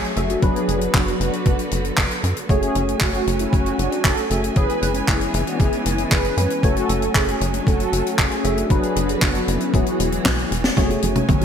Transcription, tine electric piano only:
Already playing: A3 F#4 C#5 G#5
0.17 A3 F#4 G#4 E5
0.43 F#3 B3 D4 B4
2.49 A3 F#4 G#4 C#5
4.30 A3 F#4 G#4 E5
4.56 E3 B3 C#4 G#4
6.38 E3 B3 C#4 B4
6.63 A3 F#4 C#5 G#5
8.44 A3 F#4 G#4 E5
8.70 F#3 B3 D4 B4
9.74 F#3 B3 E4 G#4
10.77 A3 F#4 G#4 C#5

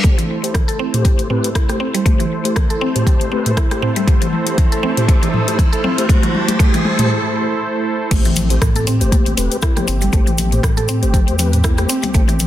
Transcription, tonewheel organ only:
0.04 A3 G4 C5
0.43 A3 G4 C5
0.94 A3 G4 C5
1.30 A3 G4 B4
1.69 A3 G4 C5
2.06 A3 G4 C5
2.45 A3 G4 C5
2.95 A3 G4 C5
3.32 A3 G4 B4
3.71 A3 G4 C5
4.07 A3 G4 C5
4.47 A3 G4 C5
4.97 A3 G4 C5
5.09 A3 G4 C5
5.48 A3 G4 C5
5.98 A3 G4 C5
6.09 A3 G4 C5
6.49 A3 G4 C5
6.60 A3 G4 C5
6.99 A3 G4 C5
8.11 A3 G4 C5
8.50 A3 G4 C5
9.01 A3 G4 C5
9.37 A3 G4 B4
9.76 A3 G4 C5
10.13 A3 G4 C5
10.52 A3 G4 C5
11.02 A3 G4 C5
11.39 A3 G4 B4
11.78 A3 G4 C5
12.14 A3 G4 C5

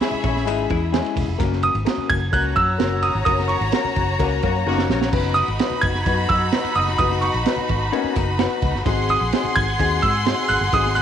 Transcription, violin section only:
Already playing: G#4 E5 B5
2.33 F#4 C#5 A#5
5.13 D#4 F#4 B5
8.86 G#4 F#5 C6

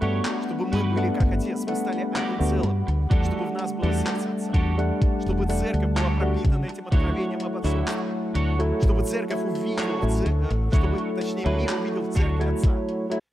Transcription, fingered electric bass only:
0.02 G2
0.73 G2
1.20 G1
2.40 D2
2.63 G2
2.88 D2
3.11 E2
3.83 E2
4.54 E2
5.26 E1
5.74 D2
6.45 C#3
6.92 D2
7.64 D2
8.35 D2
8.83 A1
10.03 A1
10.26 D2
10.50 A1
10.73 D2
11.46 D2
12.16 D2

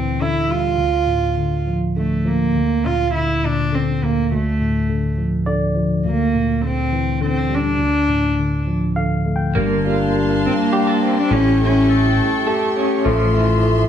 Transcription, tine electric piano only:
Already playing: D2 A#2 D3 E3
0.21 D3
0.49 G3
0.78 D2
1.06 A2
1.37 D3
1.67 F3
1.97 D3
2.25 F3
2.54 D2
2.85 A#2
3.15 D3
3.44 A#2
3.72 D3
4.03 D2
4.31 D2
4.61 A2
4.89 D3
5.18 F3
5.46 D3 D5
5.76 F3
6.05 D2
6.34 A#2
6.63 D3
6.92 E3
7.21 D3
7.49 G3
7.79 D2
8.08 A2
8.39 D3
8.67 F3
8.96 D3 F5
9.26 A3
9.36 G5
9.56 G3
9.86 G3
10.15 G3
10.73 G3
11.31 A3
11.61 A3
11.89 A3
12.47 A3
13.05 A3
13.34 A3
13.63 A3

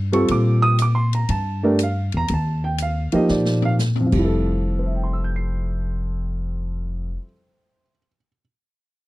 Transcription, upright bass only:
Already playing: G2
0.29 A#2
1.29 G2
2.14 E2
2.30 D#2
3.14 muted upright bass stroke
3.30 A#2
4.12 F1

